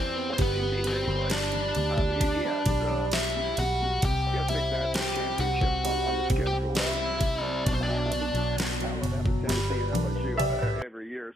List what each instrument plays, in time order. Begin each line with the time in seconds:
Already playing: fingered electric bass E2, grand piano E3 G3 B3, lead electric guitar C4 C5
0.16 grand piano B3
0.34 lead electric guitar C5
0.38 fingered electric bass G1, grand piano G3, lead electric guitar B3 B4, kick, ride
0.62 grand piano G3
0.84 grand piano G3, lead electric guitar C4 C5, ride
1.07 fingered electric bass G1, grand piano G3
1.30 grand piano G3, lead electric guitar D4 D5, snare, ride
1.52 grand piano G3, ride
1.75 fingered electric bass D2, grand piano G3, ride
1.98 grand piano G3, kick
2.21 grand piano D4, kick, ride
2.44 grand piano G3
2.66 fingered electric bass B1, grand piano G3, kick, ride
2.91 grand piano G3
3.12 grand piano G3, lead electric guitar E4 E5, snare, ride
3.36 grand piano G3
3.57 fingered electric bass B1, grand piano G3, lead electric guitar F#4 F#5, ride
3.82 grand piano G3
4.02 fingered electric bass C2, grand piano C3, lead electric guitar G4 G5, kick, ride
4.27 grand piano C4
4.48 grand piano G3, lead electric guitar E4 E5, ride
4.71 grand piano C4
4.94 grand piano G3, lead electric guitar G4 G5, snare, ride
5.16 grand piano C4, ride
5.38 fingered electric bass C2, grand piano C3, lead electric guitar F#4 F#5, ride
5.61 grand piano C4, kick
5.84 grand piano G3, ride
6.07 grand piano C4
6.30 fingered electric bass C2, grand piano G3, kick, ride
6.47 lead electric guitar G4 G5
6.52 grand piano C4
6.75 grand piano G3, lead electric guitar E4 E5, snare, ride
6.97 grand piano C4
7.20 grand piano C3, kick, ride
7.42 grand piano C4, lead electric guitar D5
7.65 fingered electric bass B1, grand piano B2, lead electric guitar D4 D5, kick, ride
7.74 lead electric guitar C5
7.83 lead electric guitar D4 D5
7.88 grand piano F#3
8.11 grand piano B2, ride
8.34 fingered electric bass B1, grand piano F#3, ride
8.57 grand piano B2, snare, ride
8.80 grand piano F#3, ride
9.02 fingered electric bass F#1, grand piano B2, ride
9.25 grand piano F#3, kick
9.47 fingered electric bass G1, grand piano G3, snare, ride
9.70 grand piano B4
9.92 fingered electric bass B1, grand piano D4, high tom, ride
10.16 grand piano B4
10.37 grand piano G4 D5 E5, mid tom, ride
10.61 grand piano B4, mid tom